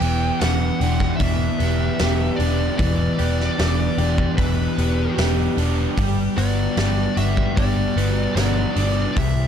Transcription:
Already playing: overdriven electric guitar E3, distorted electric guitar E3, clean electric guitar B3, lead electric guitar G5
0.00 picked electric bass E1, distorted electric guitar B3, overdriven electric guitar B3, clean electric guitar G4, open hi-hat
0.39 picked electric bass E1, overdriven electric guitar E3, distorted electric guitar B3, clean electric guitar D4, lead electric guitar F#5, snare, open hi-hat
0.80 picked electric bass E1, distorted electric guitar E3, overdriven electric guitar D4, clean electric guitar G4, open hi-hat
1.00 kick, snare
1.17 picked electric bass E1, clean electric guitar D4, lead electric guitar E5, kick, open hi-hat
1.21 overdriven electric guitar E3, distorted electric guitar B3
1.59 picked electric bass E1, clean electric guitar B3, overdriven electric guitar B3, distorted electric guitar G4, open hi-hat
1.98 picked electric bass E1, clean electric guitar B3, distorted electric guitar B3, overdriven electric guitar G4, snare, open hi-hat
2.36 picked electric bass E1, clean electric guitar D4, overdriven electric guitar D4, lead electric guitar D5, open hi-hat
2.40 distorted electric guitar D4
2.78 picked electric bass E1, overdriven electric guitar E3, distorted electric guitar E3, clean electric guitar B3, lead electric guitar D5, kick, open hi-hat
3.19 picked electric bass E1, overdriven electric guitar B3, distorted electric guitar B3, clean electric guitar G4, open hi-hat
3.40 snare
3.58 picked electric bass E1, overdriven electric guitar E3, distorted electric guitar B3, clean electric guitar D4, snare, open hi-hat
3.98 picked electric bass E1, distorted electric guitar E3, overdriven electric guitar D4, clean electric guitar G4, open hi-hat
4.18 kick
4.37 picked electric bass E1, overdriven electric guitar E3, distorted electric guitar B3, clean electric guitar D4, lead electric guitar B4, kick, open hi-hat
4.77 picked electric bass E1, overdriven electric guitar B3, clean electric guitar B3, distorted electric guitar G4, open hi-hat
5.16 picked electric bass E1, clean electric guitar B3, distorted electric guitar B3, overdriven electric guitar G4, snare, open hi-hat
5.57 picked electric bass E1, overdriven electric guitar D4, distorted electric guitar D4, clean electric guitar D4, open hi-hat
5.97 picked electric bass G1, overdriven electric guitar G3, distorted electric guitar G3, kick, open hi-hat
6.36 picked electric bass G1, overdriven electric guitar B3, distorted electric guitar B3, clean electric guitar F#4, lead electric guitar D5, open hi-hat
6.77 picked electric bass G1, overdriven electric guitar G3, distorted electric guitar B3, clean electric guitar D4, snare, open hi-hat
7.17 picked electric bass G1, distorted electric guitar G3, overdriven electric guitar D4, clean electric guitar F#4, lead electric guitar E5, open hi-hat
7.37 kick
7.56 picked electric bass G1, overdriven electric guitar G3, distorted electric guitar B3, clean electric guitar D4, lead electric guitar D5, kick, open hi-hat
7.96 picked electric bass G1, clean electric guitar B3, overdriven electric guitar B3, distorted electric guitar F#4, open hi-hat
8.35 picked electric bass G1, distorted electric guitar B3, overdriven electric guitar F#4, lead electric guitar D5, snare, open hi-hat
8.76 picked electric bass G1, overdriven electric guitar D4, clean electric guitar D4, distorted electric guitar D4, open hi-hat
9.16 picked electric bass C2, distorted electric guitar C3, overdriven electric guitar C3, clean electric guitar E3, lead electric guitar E5, kick, open hi-hat

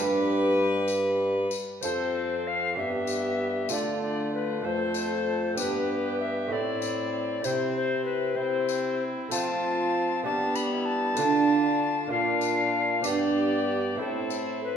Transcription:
Already playing: bassoon G2, lute G2 B3 D4 G4, viola G3, violin B4
0.00 recorder G4
0.88 tambourine
1.51 tambourine
1.81 bassoon F2, lute C4 F4 A4, viola C4, violin A4, recorder C5, tambourine
1.85 lute F2
2.47 recorder F5
2.75 bassoon G2, lute G2 B3 D4 G4, viola B3, violin G4, recorder E5
3.07 tambourine
3.69 bassoon D3, lute D3 A3 F4 A4, viola A3, violin F4, recorder D5, tambourine
4.02 recorder D5
4.34 recorder B4
4.62 bassoon F2, lute F2 A3 F4 A4, viola A3, violin A4
4.66 recorder C5
4.94 tambourine
5.55 bassoon G2, lute G2 B3 D4 G4, viola B3, violin G4, recorder B4, tambourine
6.20 recorder E5
6.48 lute A2 A3 C4 E4, violin E4
6.52 bassoon A2, viola C4, recorder D5
6.82 tambourine
7.42 bassoon C3, lute C3 C4 E4, viola C4, violin E4, recorder C5, tambourine
7.76 recorder C5
8.05 recorder B4
8.35 lute C4 E4, viola C4, violin E4, recorder C5
8.69 tambourine
9.29 bassoon F3, lute F3 A3 C4 F4, viola C4, violin F4, recorder A5, tambourine
10.23 bassoon G3, lute G3 B3 D4, viola B3, violin D4, recorder A5
10.55 recorder B5, tambourine
10.72 violin E4
10.85 recorder A5
11.15 bassoon D3, lute D3 A3 D4 F4, viola D4, tambourine
11.19 violin F4
12.07 lute A#3 D4 F4, violin F4
12.11 lute A#2, bassoon A#2, viola D4, recorder F5
12.41 tambourine
13.02 bassoon G2, lute G2 B3 D4 G4, viola B3, violin G4, recorder D5, tambourine
13.95 lute A2 A3 C4 E4
13.99 bassoon A2, viola C4, violin E4, recorder A4
14.30 tambourine
14.64 recorder B4

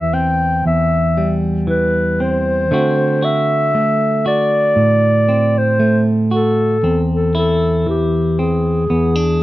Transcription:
Already playing: clean electric guitar E2 E3 C4 G4, clarinet E5
0.13 clean electric guitar C4, clarinet G5
0.66 clean electric guitar E2, clarinet E5
1.17 clean electric guitar G3
1.67 clean electric guitar E3, clarinet B4
2.20 clean electric guitar C4, clarinet C5
2.71 clean electric guitar D3 A3 C4 F#4
3.22 clean electric guitar F#4, clarinet E5
3.75 clean electric guitar A3
4.26 clean electric guitar F#4, clarinet D5
4.76 clean electric guitar A2
5.29 clean electric guitar C4
5.58 clarinet C5
5.80 clean electric guitar A3
6.31 clean electric guitar F#4, clarinet A4
6.83 clean electric guitar E2 C4
7.12 clarinet A4
7.35 clean electric guitar E4, clarinet A4
7.86 clean electric guitar E3, clarinet G4
8.39 clean electric guitar C4, clarinet G#4
8.90 clean electric guitar E2 B3
9.16 clean electric guitar D4

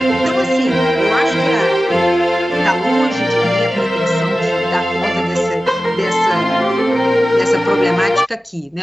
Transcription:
Already playing: cello section C4, violin section C5 F5
0.08 double bass section F2, viola section A4
0.23 double bass section F2, viola section F4
0.38 double bass section F2, viola section C4
0.68 double bass section E2, cello section E4, viola section A#4, violin section C5 G5
0.97 viola section A#4, violin section C5 G5
1.28 double bass section E2, viola section A#4, violin section C5 G5
1.59 cello section G4, viola section A#4, violin section C5 G5
1.89 double bass section F2, cello section F4, viola section A4, violin section C5 F5
2.19 viola section A4, violin section C5 F5
2.50 double bass section F2, cello section D4, viola section A4, violin section C5 F5
2.80 cello section C4, viola section A4, violin section C5 F5
3.10 double bass section A#1, cello section D4, viola section A#4, violin section D5 G5
3.41 cello section A#3, violin section F5
3.72 double bass section C2, cello section G3, viola section A#4, violin section C5 E5
4.05 cello section E3
4.37 double bass section F2, cello section F3, viola section A4, violin section C5 F5
5.03 violin section D5
5.35 violin section C5
5.66 double bass section F1, cello section F2, viola section C5, violin section C6
5.84 viola section A#4
5.99 viola section A4
6.29 double bass section A1, cello section A2, violin section C4, viola section F4
6.61 viola section G4
6.77 viola section A4
6.92 double bass section A#1, cello section A#2, viola section A#4, violin section G5
7.54 violin section D4
7.84 violin section F4
8.16 double bass section B1, cello section B2, violin section G4, viola section D5

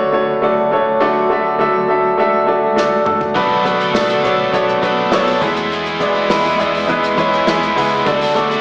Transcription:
Already playing: grand piano D3 A3 D4 F#4 A4 B4 C#5 D5, ambient pad D3 F#3 A3 F#4
0.12 grand piano A3 D4 F#4 A4 C#5
0.42 grand piano A3 D4 F#4 A4 D5
0.71 grand piano A3 D4 F#4 A4 C#5
1.00 grand piano D3 A3 D4 F#4 A4 D5, ambient pad G#3
1.30 grand piano A3 D4 F#4 A4 E5
1.59 grand piano A3 D4 F#4 A4 E5
1.89 grand piano A3 D4 F#4 A4 E5
2.18 grand piano A3 D4 F#4 A4 E5
2.46 grand piano A3 D4 F#4 A4 D5
2.76 grand piano A3 D4 F#4 A4 D5, snare
3.06 grand piano A3 D4 F#4 A4 D5, mid tom
3.21 floor tom
3.35 fingered electric bass B1, overdriven electric guitar B2 F#3 A3 D4 A4, grand piano B2 B3 D4 F#4 A4 B4, ambient pad A3 B3, kick, open hi-hat
3.51 open hi-hat
3.64 grand piano B3 D4 F#4 A4 B4, kick, hi-hat pedal, open hi-hat
3.79 overdriven electric guitar A3 D4 A4, hi-hat pedal, open hi-hat
3.93 fingered electric bass B1, grand piano B3 D4 F#4 A4 D5, snare, hi-hat pedal, open hi-hat
4.08 overdriven electric guitar A3 D4 A4, hi-hat pedal
4.23 fingered electric bass B1, grand piano B3 D4 F#4 A4 C#5, hi-hat pedal, open hi-hat
4.39 open hi-hat
4.52 fingered electric bass B1, grand piano B3 D4 F#4 A4 C#5, kick, hi-hat pedal, open hi-hat
4.69 hi-hat pedal
4.81 fingered electric bass B1, overdriven electric guitar F#3 A3 D4, grand piano B3 D4 F#4 A4 B4, kick, hi-hat pedal, open hi-hat
4.85 overdriven electric guitar A4
4.97 open hi-hat
5.11 fingered electric bass B1, overdriven electric guitar F#3 A3 D4 A4, grand piano B3 D4 F#4 A4 C#5, snare, hi-hat pedal, open hi-hat
5.27 hi-hat pedal, open hi-hat
5.41 fingered electric bass E2, overdriven electric guitar E3 B3 E4 G#4, ambient pad E3 G#3 G#4, grand piano E3 G#3 B3 E4 G#4 B4, kick, hi-hat pedal, open hi-hat
5.56 hi-hat pedal, open hi-hat
5.70 overdriven electric guitar E3 B3 E4 G#4, hi-hat pedal, open hi-hat
5.86 hi-hat pedal
6.00 grand piano G#3 B3 E4 G#4 D5, kick, hi-hat pedal, open hi-hat
6.14 overdriven electric guitar B3 E4 G#4, open hi-hat
6.29 fingered electric bass E2, grand piano G#3 B3 E4 G#4 B4, snare, hi-hat pedal, open hi-hat
6.44 overdriven electric guitar B3 E4 G#4, hi-hat pedal, open hi-hat
6.58 fingered electric bass E2, grand piano G#3 B3 E4 G#4 D5, hi-hat pedal, open hi-hat
6.74 hi-hat pedal, open hi-hat
6.87 fingered electric bass E2, grand piano G#3 B3 E4 G#4 B4, kick, hi-hat pedal, open hi-hat
7.03 hi-hat pedal, open hi-hat
7.17 fingered electric bass E2, overdriven electric guitar E3 B3 E4 G#4, grand piano G#3 B3 E4 G#4 C#5 B5, kick, hi-hat pedal, open hi-hat
7.33 hi-hat pedal, open hi-hat
7.47 fingered electric bass E2, overdriven electric guitar E3 B3 E4 G#4, grand piano G#3 B3 E4 G#4 B4 G#5, snare, hi-hat pedal, open hi-hat
7.62 hi-hat pedal
7.76 fingered electric bass C#2, overdriven electric guitar E3 B3 E4 G#4, grand piano G#3 B3 E4 G#4 B4 F#5, hi-hat pedal, open hi-hat
7.91 open hi-hat
8.06 fingered electric bass D2, overdriven electric guitar D3 F#3 A3 D4 F#4, ambient pad D3 F#3 A3 F#4, grand piano D3 A3 D4 F#4 A4 D5, kick, hi-hat pedal, open hi-hat
8.21 hi-hat pedal, open hi-hat
8.35 grand piano A3 D4 F#4 A4 D5, kick, hi-hat pedal, open hi-hat
8.49 overdriven electric guitar A3 D4 F#4, hi-hat pedal, open hi-hat

